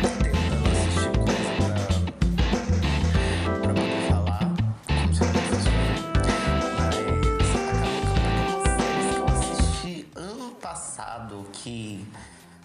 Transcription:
0.02 tonewheel organ C5 E5, muted overdriven electric guitar stroke, snare, closed hi-hat, high conga
0.20 kick, high conga
0.33 fingered electric bass E2, overdriven electric guitar F#3 C4 E4 A4, tonewheel organ A4 C5, snare, open hi-hat, high conga
0.51 fingered electric bass D2, tonewheel organ F#4 A4, muted overdriven electric guitar stroke
0.64 fingered electric bass F2, overdriven electric guitar E3 B3 D#4 G#4, tonewheel organ G3 A3 C4 E4, kick, closed hi-hat, muted conga
0.77 overdriven electric guitar F3 C4 E4 A4
0.96 tonewheel organ G3 A3 C4 E4, closed hi-hat, muted conga
1.14 fingered electric bass A2, muted overdriven electric guitar stroke, kick
1.27 overdriven electric guitar F3 C4 E4 A4, snare, closed hi-hat, high conga
1.58 fingered electric bass G2, muted overdriven electric guitar stroke, snare, closed hi-hat, low conga
1.76 muted overdriven electric guitar stroke, snare, closed hi-hat
1.89 fingered electric bass F2, muted overdriven electric guitar stroke, closed hi-hat, muted conga
2.07 muted overdriven electric guitar stroke
2.21 fingered electric bass F3, kick, closed hi-hat, muted conga
2.38 overdriven electric guitar F3 C4 E4 A4, kick, snare
2.52 muted overdriven electric guitar stroke, snare, closed hi-hat, high conga
2.69 fingered electric bass F2, snare, high conga
2.83 fingered electric bass D2, overdriven electric guitar F3 C4 E4 A4, open hi-hat, high conga
3.01 fingered electric bass E2, muted overdriven electric guitar stroke, snare
3.14 fingered electric bass F2, overdriven electric guitar F3 C4 E4 A4, tonewheel organ G3 A3 C4 G4, kick, muted conga
3.45 tonewheel organ G3 A3 C4 E4, muted conga
3.64 fingered electric bass G2, muted overdriven electric guitar stroke
3.76 overdriven electric guitar F3 C4 E4 A4, high conga
4.09 fingered electric bass F2, muted overdriven electric guitar stroke, low conga
4.27 muted overdriven electric guitar stroke
4.41 fingered electric bass F3, muted overdriven electric guitar stroke, muted conga
4.58 fingered electric bass A2, muted overdriven electric guitar stroke
4.89 fingered electric bass D2, overdriven electric guitar F3 C4 E4 A4
5.03 fingered electric bass E2, muted overdriven electric guitar stroke, high conga
5.21 fingered electric bass F2, snare
5.34 overdriven electric guitar F3 C4 E4 A4, snare, high conga
5.52 fingered electric bass G2, muted overdriven electric guitar stroke, snare
5.65 fingered electric bass A1, tonewheel organ G3 B3 C4 E4, overdriven electric guitar G3 C4 E4 A4, alto saxophone E4, kick, closed hi-hat
5.96 closed hi-hat
6.14 fingered electric bass G1, tonewheel organ G3 B3 C4 D4, muted overdriven electric guitar stroke, kick, closed hi-hat
6.28 overdriven electric guitar G3 C4 E4 A4, snare, closed hi-hat
6.45 fingered electric bass D2, tonewheel organ G3 B3 C4 E4
6.60 muted overdriven electric guitar stroke, snare, open hi-hat
6.78 fingered electric bass E2, muted overdriven electric guitar stroke, snare, closed hi-hat
6.91 alto saxophone A4, muted overdriven electric guitar stroke, muted fingered electric bass stroke, closed hi-hat
7.08 fingered electric bass E1, muted overdriven electric guitar stroke
7.23 alto saxophone A4, kick, closed hi-hat
7.40 fingered electric bass G1, overdriven electric guitar G3 C4 E4 A4, kick, snare
7.54 alto saxophone G4, muted fingered electric bass stroke, muted overdriven electric guitar stroke, snare, closed hi-hat
7.72 fingered electric bass A1, snare
7.84 overdriven electric guitar G3 C4 E4 A4, alto saxophone G4, open hi-hat
8.02 fingered electric bass G1, muted overdriven electric guitar stroke
8.15 fingered electric bass A1, tonewheel organ G3 B3 C4 E4, overdriven electric guitar G3 C4 E4 A4, kick, closed hi-hat
8.48 closed hi-hat
8.64 tonewheel organ G3 B3 C4 E4, muted overdriven electric guitar stroke, muted fingered electric bass stroke, kick
8.79 overdriven electric guitar G3 C4 E4 A4, snare, closed hi-hat
8.95 tonewheel organ G3 B3 C4 E4
9.10 muted overdriven electric guitar stroke, muted fingered electric bass stroke, closed hi-hat
9.28 fingered electric bass C2, muted overdriven electric guitar stroke, kick, snare, closed hi-hat
9.42 muted overdriven electric guitar stroke, closed hi-hat
9.59 fingered electric bass E2, muted overdriven electric guitar stroke, kick, snare
9.73 closed hi-hat

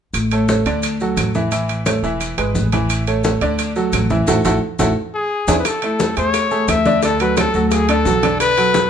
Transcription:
0.14 upright bass A1, high conga, high timbale, maracas
0.31 upright piano A3 A4 C#5, high conga, high timbale, maracas
0.49 upright piano A3 A4 C#5, high conga, maracas
0.65 upright bass D2, upright piano D3 D4 D5, high conga, high timbale, maracas
0.83 high conga, high timbale, maracas
1.00 upright piano F#3 F#4 A4, high conga, maracas
1.17 upright bass A1, high conga, high timbale, maracas
1.34 upright piano E3 E4 E5, high conga, maracas
1.52 upright piano E3 E4 E5, high conga, high timbale, maracas
1.69 high conga, high timbale, maracas
1.86 upright piano A3 A4 C#5, high conga, high timbale, maracas
2.03 upright bass E1, upright piano E3 E4 E5, high conga, maracas
2.21 high conga, high timbale, maracas
2.38 upright bass G#1, upright piano G#3 G#4 B4, high conga, high timbale, maracas
2.55 upright bass A1, high conga, maracas
2.72 upright piano E3 E4 E5, high conga, high timbale, maracas
2.90 high conga, high timbale, maracas
3.07 upright piano A3 A4 C#5, high conga, high timbale, maracas
3.24 upright piano A3 A4 C#5, high conga, maracas
3.41 upright bass D2, upright piano D3 D4 D5, high conga, high timbale, maracas
3.59 high conga, high timbale, maracas
3.76 upright piano F#3 F#4 A4, high conga, maracas
3.92 upright bass A1, high conga, high timbale, maracas
4.10 upright piano E3 E4 E5, high conga, maracas
4.27 upright bass A1, upright piano E4 F#4 A4, high conga, high timbale, maracas
4.44 upright bass A1, upright piano E4 F#4 A4, high conga, high timbale, maracas
4.79 upright bass A1, upright piano E4 F#4 A4, high conga, high timbale, maracas
5.15 trumpet G#4
5.48 upright bass E2, upright piano D4 E4 G#4, high conga, high timbale, maracas
5.59 trumpet B4
5.65 trumpet A4, high bongo, high conga, high timbale, maracas
5.82 upright piano A3 E4 A4, high conga, high timbale, maracas
5.99 high bongo, high conga, maracas
6.17 upright bass E2, upright piano A3 G#4 A4, trumpet C#5, high bongo, high conga, high timbale, maracas
6.34 high bongo, high conga, high timbale, maracas
6.51 upright piano A3 G#4 A4, high bongo, high conga, maracas
6.68 upright bass D2, trumpet E5, high bongo, low bongo, high conga, high timbale, maracas
6.85 upright piano D3 D4 D5, high bongo, high conga, maracas
7.02 upright piano D3 D4 D5, trumpet A4, high bongo, high conga, high timbale, maracas
7.20 upright piano F#3 F#4 A4, trumpet B4, high conga, high timbale, maracas
7.37 trumpet A4, high bongo, high conga, high timbale, maracas
7.54 upright bass D2, upright piano F#3 F#4 A4, high bongo, high conga, maracas
7.68 trumpet A4, high bongo, high conga, high timbale, maracas
7.73 trumpet G#4
7.89 upright piano D3 D4 D5, trumpet A4, high bongo, high conga, high timbale, maracas
8.05 upright bass B1, upright piano F#3 F#4 A4, high bongo, low bongo, high conga, maracas
8.23 upright piano D3 D4 D5, high bongo, high conga, high timbale, maracas
8.40 trumpet B4, high bongo, high conga, high timbale, maracas
8.57 upright piano F#3 F#4 A4, high conga, high timbale, maracas
8.74 high bongo, high conga, maracas

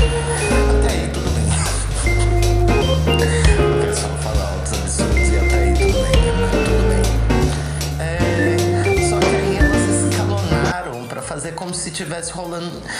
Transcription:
Already playing: tonewheel organ D2
0.02 tonewheel organ A#4
0.37 tonewheel organ G#4, open hi-hat
0.50 tonewheel organ A#1, hollow-body jazz guitar A#3 C#4 G#4 C5, kick, open hi-hat
0.88 tonewheel organ C#2, closed hi-hat
1.14 open hi-hat
1.27 tonewheel organ D#2, kick, open hi-hat
1.65 tonewheel organ G1, closed hi-hat
1.91 open hi-hat
2.04 tonewheel organ G#1 F4, kick, open hi-hat
2.31 tonewheel organ F4
2.42 closed hi-hat
2.68 hollow-body jazz guitar G#3 C4 F4 A#4, tonewheel organ G#4, open hi-hat
2.81 tonewheel organ D#2 C5, kick, open hi-hat
3.07 hollow-body jazz guitar G#3 C4 F4 A#4, tonewheel organ A#4
3.19 closed hi-hat
3.44 tonewheel organ G#4, kick, ride
3.58 tonewheel organ D2, hollow-body jazz guitar D3 C4 F4 G#4
3.96 closed hi-hat
4.22 open hi-hat
4.34 tonewheel organ C#2, kick, open hi-hat
4.73 closed hi-hat
4.98 hollow-body jazz guitar G3 A#3 D#4, open hi-hat
5.11 tonewheel organ C2, kick, open hi-hat
5.17 tonewheel organ F4
5.42 tonewheel organ F4
5.50 closed hi-hat
5.75 open hi-hat
5.80 tonewheel organ G4
5.88 tonewheel organ G1, kick, open hi-hat
5.94 tonewheel organ C5
6.13 tonewheel organ A#4, kick, ride
6.52 hollow-body jazz guitar G3 C4 D#4, tonewheel organ A4, open hi-hat
6.65 tonewheel organ A1, kick, open hi-hat
7.04 closed hi-hat
7.29 hollow-body jazz guitar D3 A#3 C4 F#4, open hi-hat
7.42 tonewheel organ D2, kick, open hi-hat
7.81 closed hi-hat
8.19 tonewheel organ G2 F4, hollow-body jazz guitar F3 A#3 D4, kick, open hi-hat
8.39 tonewheel organ D4
8.46 tonewheel organ F4
8.58 closed hi-hat
8.84 tonewheel organ G4, open hi-hat
8.96 tonewheel organ D2 F4, kick, open hi-hat
9.22 hollow-body jazz guitar F3 A#3 D4, tonewheel organ G4, snare, ride
9.60 tonewheel organ D2 D4, kick, open hi-hat
9.73 tonewheel organ G2, hollow-body jazz guitar F3 A#3 D4, kick, open hi-hat
10.11 closed hi-hat
10.37 open hi-hat
10.50 tonewheel organ D2, hollow-body jazz guitar F3 A#3 D4
10.63 snare

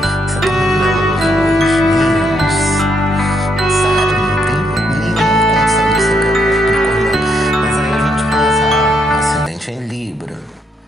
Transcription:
Already playing: clean electric guitar D4, analog synth pad D5
0.03 fingered electric bass G1, clean electric guitar G3, analog synth pad G3 F#5 B5, glockenspiel F#6
0.42 clean electric guitar G3, cello F#4, glockenspiel E6
0.82 clean electric guitar B3
1.21 clean electric guitar G3, cello E4, glockenspiel F#6
1.61 clean electric guitar B3, glockenspiel D6
2.01 clean electric guitar D4
2.40 fingered electric bass G1, clean electric guitar G3, cello D4, glockenspiel F#6
2.79 clean electric guitar G3, glockenspiel E6
3.19 clean electric guitar B3
3.58 clean electric guitar G3, cello F#4, glockenspiel F#6
3.98 clean electric guitar B3, glockenspiel D6
4.37 clean electric guitar D4
4.76 fingered electric bass A1, clean electric guitar A2, analog synth pad A4 C#5 E5, glockenspiel F#6
5.16 clean electric guitar E3, cello A4, glockenspiel E6
5.56 clean electric guitar B3
5.95 clean electric guitar E3, cello G4, glockenspiel F#6
6.35 clean electric guitar B3, glockenspiel E6
6.74 clean electric guitar C#4
7.13 fingered electric bass D2, clean electric guitar D3, cello F#4, analog synth pad D5 F#5 D6, glockenspiel F#6
7.53 clean electric guitar D3, glockenspiel E6
7.93 clean electric guitar A3
8.31 clean electric guitar D3, cello A4, glockenspiel F#6
8.71 clean electric guitar A3, glockenspiel D6
9.11 clean electric guitar D4

